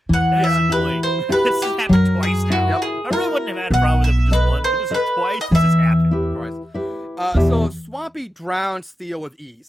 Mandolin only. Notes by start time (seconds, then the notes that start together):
0.13 F#5
0.44 E5
0.72 B4
1.03 C5
1.32 B4
1.62 G4
1.93 A#4
2.23 G#4
2.52 F#4
2.82 G#4
3.13 A#4
3.74 F#5
4.04 E5
4.33 B4
4.64 C5
4.94 B4
5.41 D#5
5.55 E5